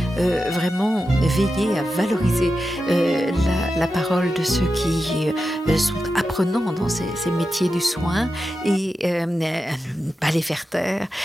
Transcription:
0.00 0.40 A#1 medium
0.00 0.40 A#2 medium
0.00 0.20 A#3 medium
0.00 0.23 D#5 soft
0.25 1.07 F#5 medium
0.51 0.59 F#5 soft
1.07 1.53 C2 medium
1.07 1.53 C3 medium
1.07 1.61 C4 medium
1.07 1.17 F5 medium
1.36 1.64 D#5 medium
1.64 2.15 D#4 medium
1.64 2.20 C5 medium
1.64 2.08 D#5 soft
2.14 2.21 F#4 medium
2.20 2.67 A#1 medium
2.20 2.67 A#2 medium
2.20 2.79 F4 medium
2.20 2.77 C#5 soft
2.78 3.35 C#4 medium
2.78 3.22 C#5 soft
2.78 3.07 D#5 medium
3.07 3.15 F5 soft
3.35 3.81 C#2 medium
3.35 3.82 C#3 medium
3.35 3.93 E4 medium
3.35 3.92 E5 medium
3.92 4.50 F#4 medium
3.92 4.21 C#5 soft
3.92 4.36 F#5 soft
4.22 4.50 A#4 soft
4.50 4.96 B1 medium
4.50 4.97 B2 medium
4.50 5.09 G#4 medium
4.50 4.79 B4 soft
4.79 4.87 C#5 soft
5.08 5.65 D#4 medium
5.08 5.51 D#5 soft
5.08 5.17 D#5 medium
5.37 5.45 F#5 soft
5.66 6.11 G#1 soft
5.66 6.11 G#2 medium
5.66 6.23 F4 medium
5.66 5.74 F5 medium
5.95 6.03 D#5 soft
6.23 6.80 F#4 medium
6.23 6.31 C#5 soft
6.23 6.66 D#5 soft
6.52 6.60 B4 soft
6.80 7.27 A#1 soft
6.80 7.27 A#2 soft
6.80 7.68 G#4 medium
6.80 7.96 A#4 soft
7.39 7.83 D5 soft
7.69 7.98 F4 soft
7.98 8.45 D#2 soft
7.98 8.45 D#3 soft
7.98 8.78 D#4 soft
7.98 8.78 F#5 soft
8.58 8.78 F#5 soft

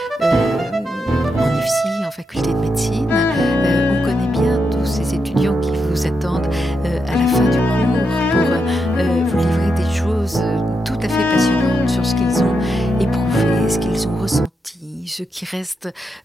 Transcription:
0.10 0.15 D5 medium
0.21 0.55 E5 medium
0.31 0.53 A1 medium
0.31 0.53 A2 medium
0.31 0.53 C3 medium
0.31 0.53 A3 medium
0.31 0.53 B3 medium
0.31 0.53 C4 medium
0.31 0.54 E4 medium
0.31 0.53 A4 medium
0.58 0.69 F5 medium
0.72 0.78 E5 medium
0.85 1.23 C5 medium
1.07 1.29 E1 medium
1.07 1.29 E1 soft
1.07 1.29 E2 soft
1.07 1.29 C3 soft
1.07 1.29 A3 soft
1.07 1.29 B3 soft
1.07 1.29 C4 soft
1.07 1.29 E4 soft
1.07 1.29 A4 soft
1.24 1.29 D5 medium
1.32 1.54 A1 soft
1.32 1.55 A1 soft
1.32 1.55 A2 soft
1.32 1.55 C3 soft
1.32 1.55 A3 soft
1.32 1.54 B3 soft
1.32 1.55 B3 soft
1.32 1.54 C4 soft
1.32 1.55 E4 soft
1.32 1.55 A4 soft
1.37 2.08 E5 medium
2.34 3.30 A1 medium
2.34 3.31 A1 medium
2.34 3.32 A2 medium
2.34 3.31 C#3 soft
2.34 3.31 E3 soft
2.34 3.32 A3 soft
2.39 3.33 E4 medium
3.10 3.36 E4 medium
3.34 4.31 B1 medium
3.34 4.32 B2 medium
3.34 4.30 D#3 medium
3.34 4.31 F#3 soft
3.34 4.32 B3 soft
3.34 4.09 C#4 medium
3.39 4.32 F#4 medium
4.07 4.34 B3 medium
4.32 5.30 C#2 medium
4.32 5.29 E3 medium
4.32 5.33 A3 medium
4.32 5.30 A3 soft
4.36 5.30 C#3 medium
4.36 5.30 C#4 soft
4.36 5.31 A4 medium
5.34 6.29 D2 medium
5.34 6.29 D3 medium
5.34 6.28 F#3 medium
5.34 6.29 A3 soft
5.34 6.30 D4 medium
5.34 6.30 A4 medium
6.32 7.28 C#2 medium
6.32 7.28 C#3 medium
6.32 7.27 E3 medium
6.32 7.28 G#3 soft
6.32 7.29 C#4 soft
6.36 7.29 G#4 medium
7.12 7.47 B3 medium
7.31 8.28 B1 medium
7.31 8.28 B2 medium
7.31 8.27 D#3 medium
7.31 8.28 A3 medium
7.31 8.28 B3 soft
7.31 8.29 F#4 medium
7.46 7.60 C#4 medium
7.58 7.85 D#4 medium
7.83 7.96 B3 medium
7.94 8.07 C#4 medium
8.08 8.34 D#4 medium
8.32 9.28 E2 medium
8.32 9.28 E3 medium
8.32 9.28 A3 soft
8.32 9.29 B3 soft
8.32 8.46 E4 loud
8.36 9.30 A4 medium
8.45 8.58 C#4 medium
8.57 8.82 B3 medium
8.82 8.97 A3 medium
8.95 9.09 C#4 medium
9.07 9.33 B3 medium
9.31 10.29 E2 medium
9.31 9.33 E3 medium
9.31 10.29 E3 medium
9.31 10.08 G#3 medium
9.31 10.29 G#3 soft
9.31 10.30 B3 soft
9.36 10.30 G#4 medium
10.32 11.29 A1 medium
10.32 11.30 A1 medium
10.32 11.30 A2 medium
10.32 11.29 E3 soft
10.32 11.29 A3 soft
10.32 11.30 C#4 soft
10.32 11.30 A4 medium
11.11 11.62 D#4 loud
11.33 12.29 B1 medium
11.33 12.29 B2 medium
11.33 12.28 D#3 medium
11.33 12.29 F#3 medium
11.33 12.30 B3 soft
11.33 12.30 F#4 medium
11.60 11.87 C#4 medium
11.85 12.37 B3 medium
12.33 13.28 B1 medium
12.33 13.28 B2 medium
12.33 13.27 E3 medium
12.33 12.74 G#3 medium
12.33 13.29 B3 soft
12.33 13.28 G#4 soft
12.37 13.29 F#4 medium
12.73 13.11 A3 medium
13.09 13.34 B3 medium
13.33 14.27 A1 medium
13.33 14.28 A1 medium
13.33 14.28 A2 medium
13.33 14.27 C#3 medium
13.33 14.27 E3 medium
13.33 14.28 A3 soft
13.33 13.60 C#4 medium
13.37 14.29 E4 medium
13.59 14.08 A3 medium
14.32 14.46 D2 medium
14.32 14.46 D3 medium
14.32 14.46 E3 soft
14.32 14.46 A3 soft
14.36 14.46 E4 medium

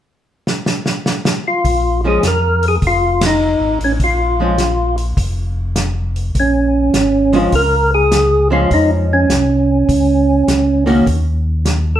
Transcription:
0.47 snare medium
0.66 snare medium
0.86 snare medium
1.06 snare medium
1.25 snare medium
1.48 2.01 F4 medium
1.64 2.19 A#1 medium
1.64 kick soft
1.64 open hi-hat soft
2.04 2.21 F3 soft
2.04 2.22 G#3 medium
2.04 2.22 C#4 medium
2.04 2.24 G#4 medium
2.23 2.78 F2 medium
2.23 snare medium
2.23 closed hi-hat soft
2.27 2.66 A#4 medium
2.63 open hi-hat soft
2.68 2.76 G#4 medium
2.82 3.56 F1 medium
2.82 kick soft
2.82 open hi-hat soft
2.87 3.25 F4 medium
3.21 snare medium
3.21 ride medium
3.26 3.79 D#4 medium
3.60 3.78 G#1 medium
3.79 3.98 A1 medium
3.79 open hi-hat soft
3.84 3.92 C#4 medium
3.99 5.13 A#1 medium
3.99 kick soft
3.99 open hi-hat soft
4.04 4.96 F4 medium
4.40 4.57 F3 soft
4.40 4.57 G#3 soft
4.40 4.58 C#4 soft
4.58 snare medium
4.58 closed hi-hat soft
4.98 open hi-hat soft
5.17 6.31 F1 medium
5.17 kick soft
5.17 open hi-hat soft
5.76 snare medium
5.76 closed hi-hat medium
6.16 open hi-hat soft
6.35 6.90 A#1 medium
6.35 kick soft
6.35 open hi-hat soft
6.40 7.38 C#4 medium
6.93 7.48 G#1 medium
6.93 snare medium
6.93 closed hi-hat soft
7.33 7.51 F3 medium
7.33 7.51 G#3 medium
7.33 7.51 C#4 medium
7.33 7.55 F4 medium
7.33 open hi-hat soft
7.52 8.66 C#2 medium
7.52 7.91 A#4 loud
7.52 kick soft
7.52 open hi-hat soft
7.94 8.48 G#4 loud
8.12 snare medium
8.12 closed hi-hat medium
8.50 9.25 F3 medium
8.50 9.25 G#3 medium
8.50 9.26 C#4 medium
8.50 8.70 F4 medium
8.71 9.25 F2 medium
8.71 8.91 D#4 medium
8.71 kick soft
8.71 open hi-hat soft
9.13 10.84 C#4 medium
9.29 9.84 C2 medium
9.29 snare medium
9.29 closed hi-hat soft
9.88 10.43 C#2 medium
9.88 kick soft
9.88 open hi-hat soft
10.47 11.02 C#2 medium
10.47 snare medium
10.47 closed hi-hat medium
10.86 11.04 D#3 medium
10.86 11.04 A#3 medium
10.86 11.04 C#4 medium
10.86 11.04 F#4 medium
10.86 open hi-hat soft
11.06 12.00 D#2 medium
11.06 kick soft
11.06 open hi-hat soft
11.65 snare medium
11.65 closed hi-hat soft
11.96 12.00 A4 medium

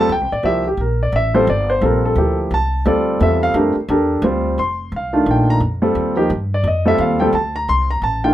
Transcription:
0.00 0.11 A5 loud
0.09 0.21 D2 medium
0.09 0.32 G5 medium
0.21 0.32 C2 medium
0.32 0.43 A1 medium
0.32 0.45 D5 medium
0.43 0.77 C2 medium
0.43 0.63 F3 medium
0.43 0.63 A#3 medium
0.43 0.63 E4 medium
0.43 0.63 G4 medium
0.43 0.66 E5 loud
0.68 0.79 G4 medium
0.77 1.12 A#1 medium
0.77 1.01 A#4 medium
1.03 1.14 D5 medium
1.12 1.46 A1 medium
1.12 1.35 E5 loud
1.34 1.46 G3 medium
1.34 1.46 C4 medium
1.34 1.47 F4 medium
1.34 1.47 A4 medium
1.34 1.47 C5 medium
1.47 1.81 G1 medium
1.47 1.70 D5 medium
1.70 1.82 C5 medium
1.81 2.15 A#1 medium
1.81 2.15 G3 medium
1.81 2.15 C4 medium
1.81 2.16 F4 medium
1.81 2.04 A4 medium
1.81 2.05 A#4 medium
2.05 2.37 A4 medium
2.16 2.50 D2 loud
2.16 2.51 F3 medium
2.16 2.52 A#3 medium
2.16 2.52 E4 medium
2.16 2.52 G4 medium
2.51 2.84 C2 medium
2.51 2.85 A5 medium
2.86 3.19 D2 medium
2.86 3.19 G3 medium
2.86 3.19 C4 medium
2.86 3.19 F4 medium
2.86 3.19 A4 medium
2.86 3.19 D5 medium
3.20 3.53 E2 loud
3.20 3.72 G3 medium
3.20 3.72 C4 medium
3.20 3.72 F4 medium
3.20 3.72 A4 medium
3.20 3.42 E5 medium
3.43 3.55 F5 loud
3.54 3.74 F2 loud
3.54 3.74 A3 medium
3.54 3.74 D4 medium
3.54 3.74 G4 medium
3.54 3.74 A#4 medium
3.75 muted upright bass stroke soft
3.88 4.21 E2 medium
3.88 4.23 D4 medium
3.88 4.23 G4 medium
3.88 4.23 A4 medium
3.88 4.23 A#4 medium
4.22 4.56 D2 loud
4.22 4.58 G3 medium
4.22 4.58 C4 medium
4.22 4.58 F4 medium
4.22 4.58 C5 medium
4.58 4.91 F1 medium
4.58 4.91 C6 medium
4.92 5.26 C2 medium
4.96 5.27 F5 medium
5.13 5.58 D#3 medium
5.13 5.59 A3 medium
5.13 5.59 D4 medium
5.13 5.59 F4 medium
5.26 5.60 A#1 loud
5.31 5.50 G5 medium
5.50 5.58 A#5 loud
5.60 5.94 F2 medium
5.82 6.15 G3 medium
5.82 6.15 C4 medium
5.82 6.15 F4 medium
5.82 6.15 A4 medium
5.95 6.29 D#2 medium
6.16 6.29 F3 medium
6.16 6.29 A#3 medium
6.16 6.29 D#4 medium
6.16 6.29 G4 medium
6.30 6.63 G2 medium
6.54 6.66 D5 medium
6.64 6.98 F2 medium
6.64 6.87 D#5 medium
6.86 7.18 G3 medium
6.86 7.18 C4 medium
6.86 7.18 F4 medium
6.86 7.19 A4 medium
6.86 7.00 E5 loud
6.98 7.32 D#2 loud
6.98 7.21 F5 medium
7.20 7.33 G3 medium
7.20 7.33 C4 medium
7.20 7.33 F4 medium
7.20 7.33 A4 medium
7.20 7.33 G5 medium
7.33 7.67 D2 medium
7.33 7.55 A5 medium
7.56 7.68 A#5 medium
7.68 8.01 C2 medium
7.68 7.89 C6 loud
7.91 8.03 A#5 medium
8.02 8.33 A1 medium
8.02 8.24 A5 medium
8.24 8.33 D#3 medium
8.24 8.33 A3 medium
8.24 8.33 D4 medium
8.24 8.33 F4 medium
8.24 8.33 G5 medium

